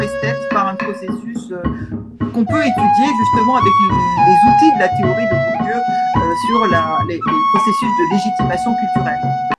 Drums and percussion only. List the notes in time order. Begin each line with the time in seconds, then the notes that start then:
0.22 taiko mid, taiko high
0.40 taiko high
0.51 taiko rim, taiko high, high woodblock
0.69 taiko high
0.80 taiko rim, taiko high
1.08 taiko high, high woodblock
1.26 taiko high
1.36 taiko high
1.54 taiko high
1.63 taiko, taiko low-mid, taiko high, high woodblock
1.81 taiko low-mid
1.92 taiko low-mid, taiko high
2.11 taiko high
2.20 taiko low-mid, taiko high, high woodblock
2.39 taiko high
2.49 taiko low-mid, taiko high
2.67 taiko high
2.77 taiko low-mid, taiko high, high woodblock
2.94 taiko high
3.05 taiko high
3.22 taiko low-mid
3.33 taiko low-mid, taiko high, high woodblock
3.51 taiko high
3.62 taiko low-mid, taiko high
3.80 taiko high
3.89 taiko, taiko low-mid, taiko mid, taiko high, high woodblock
4.08 taiko high
4.17 taiko low-mid, taiko mid, taiko high
4.37 taiko high
4.45 taiko, taiko low-mid, taiko mid, taiko high, high woodblock
4.64 taiko high
4.75 taiko high
4.91 taiko low-mid, taiko mid, taiko high
5.03 taiko low-mid, taiko mid, taiko high, high woodblock
5.21 taiko high
5.31 taiko low-mid, taiko mid, taiko high, high woodblock
5.49 taiko high
5.59 taiko high, high woodblock
5.77 taiko high
5.88 taiko high
6.05 taiko high
6.14 taiko, taiko low-mid, taiko high, high woodblock
6.33 taiko high
6.43 taiko high
6.60 taiko high
6.71 taiko low-mid, taiko high, high woodblock
6.88 taiko high
6.98 taiko low-mid, taiko high
7.15 taiko high
7.26 taiko rim, taiko high, high woodblock
7.43 taiko high
7.55 taiko rim, taiko high
7.82 taiko high, high woodblock
7.99 taiko high
8.11 taiko high
8.28 taiko high
8.39 taiko, taiko mid, taiko high, high woodblock
8.57 taiko high
8.68 taiko high
8.85 taiko high
8.95 taiko, taiko mid, taiko high, high woodblock
9.13 taiko high
9.23 taiko mid, taiko high
9.40 taiko high
9.51 taiko high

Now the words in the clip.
esthète par un processus qu'on peut étudier justement avec les outils de la théorie de Bourdieu sur les processus de légitimation culturelle.